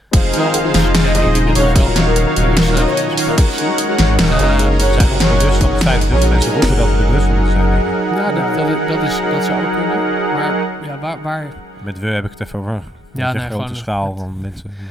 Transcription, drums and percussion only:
0.13 kick, closed hi-hat, crash
0.33 closed hi-hat
0.54 closed hi-hat
0.74 snare, closed hi-hat
0.95 snare, closed hi-hat, crash
1.15 closed hi-hat
1.35 closed hi-hat
1.55 open hi-hat
1.76 kick, closed hi-hat, crash
1.96 snare, closed hi-hat
2.16 closed hi-hat
2.36 closed hi-hat
2.57 snare, closed hi-hat, crash
2.77 closed hi-hat
2.97 closed hi-hat
3.17 open hi-hat
3.38 kick, closed hi-hat, crash
3.58 closed hi-hat
3.78 closed hi-hat
3.98 snare, closed hi-hat
4.19 snare, closed hi-hat, crash
4.39 closed hi-hat
4.59 closed hi-hat
4.80 open hi-hat
5.00 kick, closed hi-hat, crash
5.20 snare, closed hi-hat
5.40 closed hi-hat
5.61 kick, closed hi-hat
5.81 snare, closed hi-hat, crash
6.01 closed hi-hat
6.22 closed hi-hat
6.42 open hi-hat
6.62 snare, crash

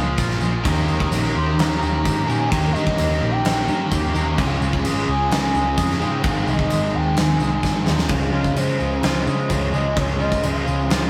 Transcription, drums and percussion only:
0.18 kick, tambourine, crash
0.31 snare
0.41 tambourine
0.64 kick, tambourine, crash
0.88 tambourine
1.00 kick
1.12 tambourine, crash
1.36 tambourine
1.59 snare, tambourine, crash
1.82 tambourine
2.05 kick, tambourine, crash
2.29 tambourine
2.52 kick, tambourine, crash
2.76 tambourine
2.87 kick
2.98 tambourine, crash
3.22 tambourine
3.45 snare, tambourine, crash
3.68 tambourine
3.91 kick, tambourine, crash
4.15 tambourine
4.38 kick, tambourine, crash
4.62 tambourine
4.73 kick
4.85 tambourine, crash
5.08 tambourine
5.31 snare, tambourine, crash
5.55 tambourine
5.78 kick, tambourine, crash
5.91 snare
6.02 tambourine
6.24 kick, tambourine, crash
6.48 tambourine
6.59 kick
6.70 tambourine, crash
7.17 snare, tambourine, crash
7.40 tambourine
7.63 kick, snare, tambourine
7.86 snare, tambourine
7.98 snare
8.09 kick, crash
8.22 tambourine
8.44 kick, tambourine
8.56 tambourine, crash
8.80 tambourine
9.03 snare, crash
9.27 tambourine
9.39 tambourine
9.50 kick, tambourine, crash
9.74 tambourine
9.96 kick, crash
10.09 tambourine
10.21 tambourine
10.32 kick, tambourine
10.43 tambourine, crash
10.67 tambourine
10.79 tambourine
10.90 snare, crash

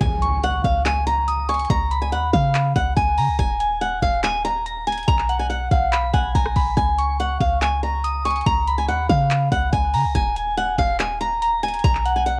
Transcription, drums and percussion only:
0.01 kick, closed hi-hat
0.22 closed hi-hat
0.43 closed hi-hat
0.64 kick, closed hi-hat
0.86 clap, closed hi-hat
1.07 closed hi-hat
1.28 closed hi-hat
1.49 closed hi-hat
1.54 closed hi-hat
1.60 closed hi-hat
1.65 closed hi-hat
1.70 kick, closed hi-hat
1.91 closed hi-hat
2.12 closed hi-hat
2.33 kick, closed hi-hat
2.55 clap, closed hi-hat
2.76 kick, closed hi-hat
2.97 kick, closed hi-hat
3.18 open hi-hat
3.39 kick, closed hi-hat
3.60 closed hi-hat
3.81 closed hi-hat
4.02 kick, closed hi-hat
4.24 clap, closed hi-hat
4.45 closed hi-hat
4.66 closed hi-hat
4.87 closed hi-hat
4.92 closed hi-hat
4.98 closed hi-hat
5.03 closed hi-hat
5.08 kick, closed hi-hat
5.19 clap
5.29 closed hi-hat
5.51 closed hi-hat
5.71 kick, closed hi-hat
5.93 clap, closed hi-hat
6.14 kick, closed hi-hat
6.35 kick, closed hi-hat
6.46 cross-stick
6.56 kick, open hi-hat
6.77 kick, closed hi-hat
6.98 closed hi-hat
7.20 closed hi-hat
7.40 kick, closed hi-hat
7.62 clap, closed hi-hat
7.83 closed hi-hat
8.04 closed hi-hat
8.25 closed hi-hat
8.30 closed hi-hat
8.36 closed hi-hat
8.41 closed hi-hat
8.46 kick, closed hi-hat
8.67 closed hi-hat
8.89 closed hi-hat
9.09 kick, closed hi-hat
9.31 clap, closed hi-hat
9.52 kick, closed hi-hat
9.73 kick, closed hi-hat
9.94 open hi-hat
10.15 kick, closed hi-hat
10.36 closed hi-hat
10.58 closed hi-hat
10.78 kick, closed hi-hat
11.00 clap, closed hi-hat
11.21 closed hi-hat
11.42 closed hi-hat
11.63 closed hi-hat
11.68 closed hi-hat
11.74 closed hi-hat
11.79 closed hi-hat
11.84 kick, closed hi-hat
11.95 clap
12.05 closed hi-hat
12.27 closed hi-hat

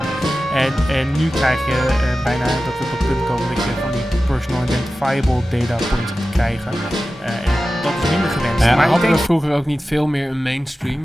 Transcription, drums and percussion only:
0.04 snare, ride
0.22 snare, ride
0.59 snare, ride
0.78 kick, snare, ride
1.15 snare, ride
1.33 snare, ride
1.71 snare, ride
1.89 kick, snare, ride
2.27 snare, ride
2.45 snare, ride
2.82 snare, ride
3.01 kick, snare, ride
3.38 snare, ride
3.56 snare, ride
3.93 snare, ride
4.11 kick, snare, ride
4.49 snare, ride
4.68 snare, ride
5.05 snare, ride
5.23 kick, snare, ride
5.61 snare, ride
5.79 snare, ride
6.17 snare, ride
6.35 kick, snare, ride
6.72 snare, ride
6.91 snare, ride
7.28 snare, ride
7.46 kick, snare, crash
7.84 snare, ride
8.02 snare, ride
8.40 snare, ride
8.58 kick, snare, ride
8.95 snare, ride
9.14 snare, ride

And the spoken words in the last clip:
Mhm. En, en nu krijg je bijna dat we op het punt komen dat je van die personal identifiable data points gaat krijgen. Uh, en dat is minder gewenst. Ja, maar, hadden we vroeger ook niet veel meer een mainstream...